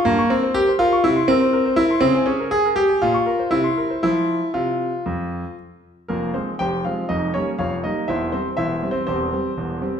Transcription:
<<
  \new Staff \with { instrumentName = "Grand piano" } { \time 4/4 \key f \minor \tempo 4 = 121 bes8 c'8 g'8 f'8 e'8 c'4 e'8 | c'8 des'8 aes'8 g'8 f'4 e'4 | e'4 f'2 r4 | <bes f' bes'>8 <c' c''>8 <g' c'' g''>8 <f' f''>8 <ees' ees''>8 <des' des''>8 <f' des'' f''>8 <ees' ees''>8 |
<e' c'' e''>8 <c' c''>8 \tuplet 3/2 { <e' c'' e''>4 <c' c''>8 } <c' g' c''>2 | }
  \new Staff \with { instrumentName = "Grand piano" } { \time 4/4 \key f \minor g,16 des'''16 bes'16 c''16 bes'16 c''16 bes'16 des'''16 c16 c'''16 bes'16 c''16 bes'16 c''16 bes'16 c'''16 | des16 aes''16 aes'16 bes'16 r16 bes'16 aes'16 aes''16 bes,16 des'''16 bes'16 c''16 c16 c'''16 bes'16 c''16 | <f c'' c'''>4 c4 f,4 r4 | <f,, f,>8 <f aes>8 <f,, f,>8 <f aes c'>8 <f,, f,>8 <g bes>8 <f,, f,>8 <g bes>8 |
<e,, e,>8 g8 <e,, e,>8 <g c'>8 <e,, e,>8 <g c'>8 <e,, e,>8 <g c'>8 | }
>>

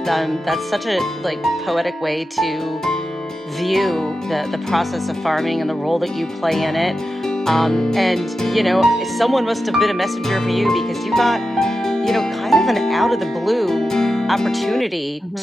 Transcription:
<<
  \new Staff \with { instrumentName = "Upright piano" } { \time 4/4 \key bes \lydian \tempo 4 = 65 a''8 d'''8 c'''8 bes''4 a''8 c'''4 | b''2. r4 | r4. bes''4 d'''4 c'''8 | bes''8 g''4 a''8 bes''4 r4 | }
  \new Staff \with { instrumentName = "Steel-string acoustic guitar" } { \time 4/4 \key bes \lydian <d f d' e' a'>8 <f d' e' a'>16 <d' e' a'>16 <d f d' e' a'>8 <f d' e' a'>16 <d' e'>8. <f d' e' a'>16 <d' e' a'>16 <d f d' e' a'>8 <f d' e' a'>16 <d' e' a'>16 | <g, d g b d' g'>8 <g b d' g'>16 <g b d' g'>16 <g, d g b d' g'>8 <g b d' g'>16 <g b d' g'>8. <g b d' g'>16 <g b d' g'>16 <g, d g b d' g'>8 <g b d' g'>16 <g b d' g'>16 | <bes, d f bes d' a'>8 <f bes d' a'>16 <f bes d' a'>16 <bes, d f bes d' a'>8 <f bes d' a'>16 <f bes d'>8 <f bes d' a'>8 <f bes d' a'>16 <bes, d f bes d' a'>8 <f bes d' a'>16 <f bes d' a'>16 | <c g bes e' g'>8 <g bes e' g'>16 <bes e' g'>16 <c g bes e' g'>8 <g bes e' g'>16 <bes e' g'>8 <bes e' g'>8 <bes e' g'>16 <c g bes e' g'>8 <g bes e' g'>16 <bes e' g'>16 | }
>>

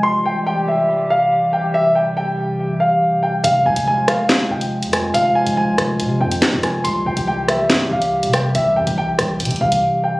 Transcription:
<<
  \new Staff \with { instrumentName = "Grand piano" } { \time 4/4 \key c \phrygian \tempo 4 = 141 c'''8 g''8 g''8 e''4 f''4 g''8 | e''8 g''8 g''4. f''4 g''8 | f''8 aes''8 aes''8 f''4 g''4 aes''8 | f''8 aes''8 aes''4. g''4 aes''8 |
c'''8 g''8 g''8 e''4 f''4 g''8 | e''8 g''8 g''4. f''4 g''8 | }
  \new Staff \with { instrumentName = "Ambient pad" } { \clef bass \time 4/4 \key c \phrygian << { <e g g'>1~ | <e g g'>1 | <f aes f'>1~ | <f aes f'>1 |
<e g g'>1~ | <e g g'>1 | } \\ { c1~ | c1~ | c1~ | c1 |
c1~ | c1 | } >> }
  \new Staff \with { instrumentName = "808-style bass" } { \clef bass \time 4/4 \key c \phrygian r1 | r1 | f,,8 c,16 f,,4.~ f,,16 f,,8. f,8. | f,,8. f,,8 c,16 f,,8 c8 f,8 aes,16 f,16 f,,8 |
c,8 c,16 c,4~ c,16 g,8 c,8. c8. | c,8 g,16 c,8 bes,,16 c,8 c16 c,16 c,8 r4 | }
  \new DrumStaff \with { instrumentName = "Drums" } \drummode { \time 4/4 r4 r4 r4 r4 | r4 r4 r4 r4 | hh8. hh16 r8 <hh ss>8 <hc hh sn>8. hh16 r16 hh16 <hh ss>8 | hh8. hh16 r8 <hh ss>8 hh8. hh16 <hc sn>8 <hh ss>8 |
hh8. hh16 r8 <hh ss>8 <hc hh sn>8. hh16 r16 hh16 <hh ss>8 | hh8. hh16 r8 <hh ss>8 hh32 hh32 hh32 hh16. hh16 r4 | }
>>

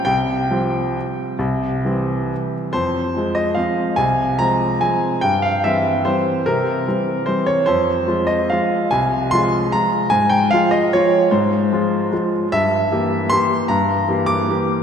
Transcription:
<<
  \new Staff \with { instrumentName = "Grand piano" } { \time 3/4 \key f \minor \tempo 4 = 147 g''2.~ | g''2~ g''8 r8 | c''4. ees''8 f''4 | aes''4 bes''4 aes''4 |
g''8 f''8 e''4 c''4 | bes'2 c''8 des''8 | c''4. ees''8 f''4 | aes''4 c'''4 bes''4 |
aes''8 g''8 f''8 ees''8 des''4 | c''2~ c''8 r8 | e''2 c'''4 | bes''4. d'''4. | }
  \new Staff \with { instrumentName = "Grand piano" } { \clef bass \time 3/4 \key f \minor c,4 <f g c'>2 | c,4 <e g c'>2 | f,4 <f aes c'>4 <f aes c'>4 | c,4 <f aes c'>4 <f aes c'>4 |
g,4 <e g c'>4 <e g c'>4 | c4 <e g c'>4 <e g c'>4 | f,4 <f aes f'>4 <f aes f'>4 | c,4 <f aes f'>4 <f aes f'>4 |
aes,4 <f aes f'>4 <f aes f'>4 | aes,4 <f aes f'>4 <f aes f'>4 | g,4 <e bes g'>4 <e bes g'>4 | g,4 <e bes g'>4 <e bes g'>4 | }
>>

